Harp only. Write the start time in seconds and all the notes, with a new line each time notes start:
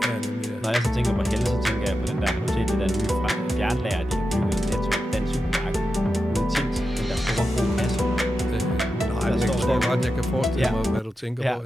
Already playing: G3 A3 B3 G4 A4 B4
0.85 A3 A4
1.05 G3 G4
1.26 A3 A4
1.46 B3 B4
2.48 A3 A4
2.68 G3 G4
2.89 A3 A4
3.09 B3 B4
4.11 A3 A4
4.31 G3 G4
4.52 A3 A4
4.72 B3 B4
5.74 A3 A4
5.95 G3 G4
6.15 A3 A4
6.36 B3 B4
7.38 A3 A4
7.58 G3 G4
7.78 A3 A4
7.99 B3 B4
9.01 A3 A4
9.21 G3 G4
9.42 A3 A4
9.62 B3 B4
10.64 A3 A4
10.85 G3 G4